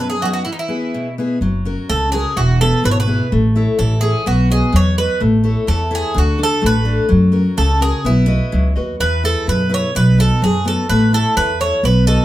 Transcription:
Already playing: steel-string acoustic guitar F#3 B3 D#4
0.00 steel-string acoustic guitar F#2
0.10 bouzouki G#4
0.22 steel-string acoustic guitar F#3 B3 D#4, bouzouki F#4 G#4
0.33 bouzouki F#4
0.45 steel-string acoustic guitar E3, bouzouki E4
0.52 bouzouki D#4
0.59 bouzouki E4
0.68 steel-string acoustic guitar B3 E4 G#4
0.94 steel-string acoustic guitar B2
1.18 steel-string acoustic guitar B3 E4 G#4
1.41 upright bass F#1, steel-string acoustic guitar F#3
1.65 steel-string acoustic guitar C#4 F#4 A#4
1.90 upright bass C#2, steel-string acoustic guitar C#3, bouzouki A4
2.12 steel-string acoustic guitar C#4 F#4 A#4, bouzouki G#4
2.36 upright bass E1, steel-string acoustic guitar E3, bouzouki F#4
2.61 steel-string acoustic guitar B3 E4 G#4, bouzouki A4
2.84 upright bass G#1, steel-string acoustic guitar B2, bouzouki B4
2.91 bouzouki C#5
3.00 bouzouki B4
3.07 steel-string acoustic guitar B3 E4 G#4
3.32 upright bass A1, steel-string acoustic guitar A3
3.56 steel-string acoustic guitar E4 A4 C#5
3.79 upright bass A1, steel-string acoustic guitar E3, bouzouki A4
4.01 steel-string acoustic guitar E4 A4 C#5, bouzouki G#4
4.26 upright bass B1, steel-string acoustic guitar B3, bouzouki F#4
4.50 steel-string acoustic guitar F#4 B4 D#5, bouzouki G#4
4.72 upright bass E2, steel-string acoustic guitar F#3, bouzouki C#5
4.98 steel-string acoustic guitar F#4 B4 D#5, bouzouki B4
5.20 upright bass A1, steel-string acoustic guitar A3
5.44 steel-string acoustic guitar E4 A4 C#5
5.67 upright bass E2, steel-string acoustic guitar E3, bouzouki A4
5.91 steel-string acoustic guitar E4 A4 C#5
5.95 bouzouki G#4
6.14 upright bass D2, steel-string acoustic guitar D3, bouzouki F#4
6.38 steel-string acoustic guitar D4 F#4 A4
6.43 bouzouki A4
6.62 upright bass A1, steel-string acoustic guitar A3
6.66 bouzouki B4
6.85 steel-string acoustic guitar D4 F#4 A4
7.09 upright bass F#2, steel-string acoustic guitar F#3
7.32 steel-string acoustic guitar C#4 F#4 A#4
7.57 upright bass C#2, steel-string acoustic guitar C#3, bouzouki A4
7.81 steel-string acoustic guitar C#4 F#4 A#4, bouzouki G#4
8.04 upright bass B1, steel-string acoustic guitar B3, bouzouki E4
8.27 steel-string acoustic guitar F#4 B4 D#5
8.52 upright bass C#2, steel-string acoustic guitar F#3
8.76 upright bass D#2, steel-string acoustic guitar F#4 B4 D#5
9.00 upright bass E2, steel-string acoustic guitar E3, bouzouki B4
9.23 steel-string acoustic guitar E4 G#4 B4, bouzouki A4
9.47 upright bass F#2, steel-string acoustic guitar B2, bouzouki B4
9.69 steel-string acoustic guitar E4 G#4 B4
9.74 bouzouki C#5
9.95 upright bass B1, steel-string acoustic guitar B2, bouzouki B4
10.18 steel-string acoustic guitar B3 D#4 F#4, bouzouki A4
10.42 upright bass F#2, steel-string acoustic guitar F#3, bouzouki G#4
10.65 steel-string acoustic guitar B3 D#4 F#4, bouzouki A4
10.89 upright bass A1, steel-string acoustic guitar A3, bouzouki B4
11.13 steel-string acoustic guitar E4 A4 C#5, bouzouki A4
11.36 upright bass E2, steel-string acoustic guitar E3, bouzouki B4
11.60 steel-string acoustic guitar E4 A4 C#5, bouzouki C#5
11.83 upright bass B1, steel-string acoustic guitar B3, bouzouki B4
12.07 steel-string acoustic guitar F#4 B4 D#5, bouzouki A4

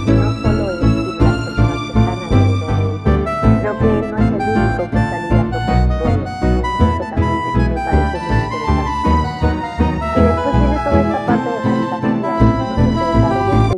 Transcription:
0.07 double bass A1, nylon-string guitar E3 A3 C#4 E4, bandoneon A3 C#4 E4, violin section E6
0.44 double bass E1, nylon-string guitar E3 A3 C#4 E4, bandoneon A3 C#4 E4, violin section F6
0.81 double bass A1, nylon-string guitar E3 A3 C#4 E4, bandoneon A3 C#4 E4, violin section E6
1.19 double bass A1, nylon-string guitar D3 A3 D4 F4, bandoneon A3 D4 F4, violin section F6
1.57 double bass A1, nylon-string guitar D3 A3 D4 F4, bandoneon A3 D4 F4, violin section D6
1.94 double bass A1, nylon-string guitar D3 A3 D4 F4, bandoneon A3 D4 F4, violin section D6
2.31 double bass G1, bandoneon G3 C4 E4, nylon-string guitar G3 C4 E4
2.67 double bass G1, nylon-string guitar D3 G3 B3 G4, bandoneon A3 B3 G4
3.04 double bass D2, nylon-string guitar D3 G3 B3 G4, bandoneon A3 B3 G4 D5
3.26 bandoneon E5
3.42 double bass A1, nylon-string guitar C3 E3 A3 B3 E4, bandoneon B3 C4 A4
3.65 bandoneon C5
3.79 double bass E1, nylon-string guitar C3 E3 A3 B3 E4, bandoneon B3 C4 A4 D5
4.02 bandoneon E5
4.17 double bass A1, nylon-string guitar C3 E3 A3 B3 E4, bandoneon B3 C4 A4 F5
4.38 double bass G1, bandoneon G5
4.55 double bass A1, nylon-string guitar D3 A3 D4 F4, bandoneon A3 D4 F4
4.78 bandoneon F5
4.92 double bass A1, nylon-string guitar D3 A3 D4 F4, bandoneon A3 D4 F4 A5
5.30 double bass A1, nylon-string guitar D3 A3 D4 F4, bandoneon A3 D4 F4
5.34 bandoneon F5
5.49 double bass A1, bandoneon F#5
5.67 double bass B1, nylon-string guitar B2 F#3 B3 D#4 F#4, bandoneon B3 D#4 F#4
5.90 bandoneon D#5
6.04 double bass F#1, nylon-string guitar B2 F#3 B3 D#4 F#4, bandoneon B3 D#4 F#4 F5
6.26 bandoneon F#5
6.41 double bass B1, nylon-string guitar B2 F#3 B3 D#4 F#4, bandoneon B3 D#4 F#4
6.64 bandoneon B5
6.79 double bass E2, nylon-string guitar E3 A3 B3 E4, bandoneon B3 E4 A4
7.02 bandoneon A5
7.15 double bass E2, nylon-string guitar B2 E3 G#3 B3 E4, bandoneon B3 E4 G#4
7.22 bandoneon B5
7.53 double bass B1, nylon-string guitar B2 E3 G#3 B3 E4, bandoneon B3 E4 G#4
7.59 bandoneon G#5
7.76 bandoneon G5
7.90 double bass D2, nylon-string guitar D3 A3 D4 G4, bandoneon A3 D4 G4, violin section B5
8.14 bandoneon A5
8.28 double bass A1, nylon-string guitar D3 A3 D4 G4, bandoneon A3 D4 G4 A5
8.51 bandoneon C6
8.65 double bass D2, nylon-string guitar D3 A3 D4 G4, bandoneon A3 D4 G4, violin section A5
8.86 double bass C#2, bandoneon B5
9.03 double bass D#2, nylon-string guitar D#3 F#3 B3 D#4 B4, bandoneon B3 D#4 F#4, violin section B5
9.24 bandoneon F#5
9.41 double bass D#2, nylon-string guitar D#3 F#3 B3 D#4 B4, bandoneon B3 D#4 F#4 F#5, violin section A#5
9.63 bandoneon F5
9.78 double bass D#2, nylon-string guitar D#3 F#3 B3 D#4 B4, bandoneon B3 D#4 F#4 D#5
9.98 double bass D2, bandoneon E5
10.15 double bass E2, nylon-string guitar B2 E3 G#3 B3 E4, bandoneon B3 E4 G#4, violin section G#5
10.37 bandoneon B4
10.53 double bass B1, nylon-string guitar B2 E3 G#3 B3 E4, bandoneon B3 E4 G#4
10.75 bandoneon E5
10.91 double bass E2, nylon-string guitar B2 E3 G#3 B3 E4, bandoneon B3 E4 G#4
11.10 bandoneon D5
11.27 nylon-string guitar C3 E3 A3 B3 E4, bandoneon B3 C4 A4 C5, violin section A5
11.64 nylon-string guitar C3 E3 A3 B3 E4, bandoneon B3 C4 A4, violin section B5
11.83 violin section A5
12.02 nylon-string guitar C3 E3 A3 B3 E4, bandoneon B3 C4 D4 A4
12.23 bandoneon E4
12.37 double bass A1, nylon-string guitar C3 E3 A3 B3, violin section B5
12.41 nylon-string guitar E4
12.59 bandoneon C4
12.77 double bass E1, nylon-string guitar C3 E3 A3 B3 E4, bandoneon D4
12.96 bandoneon E4
13.13 double bass A1, nylon-string guitar C3 E3 A3 B3 E4
13.30 double bass G1, bandoneon G4
13.50 double bass A1, nylon-string guitar D3 A3 D4 F4, violin section D6
13.69 bandoneon F4

